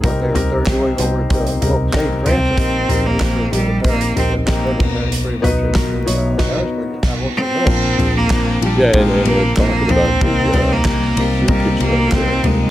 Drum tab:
CC |----------------|--------------x-|--------x---x---|x---------------|
RD |----------------|----------------|----------------|--x-x-x-x-x-x-x-|
HH |x-x-x-x-xxx-x-x-|x-x-x-x-xxx-x---|x-x-x-x---------|----------------|
CP |----x-------x---|----x-------x---|----x-----------|----x-------x---|
SD |----o-------o---|----o-------o---|----o---o---o---|----o-------o---|
FT |--o-------o---o-|--o-------o---o-|--o-------------|--o-----------o-|
BD |o---o---o---o---|o---o---o---o-o-|----o---o---o---|o---o---o---o---|

CC |----------------|
RD |x-x-x-x-x-x-x-x-|
HH |----------------|
CP |----x-------x---|
SD |----o-------o---|
FT |--o-----------o-|
BD |o---o---o---o---|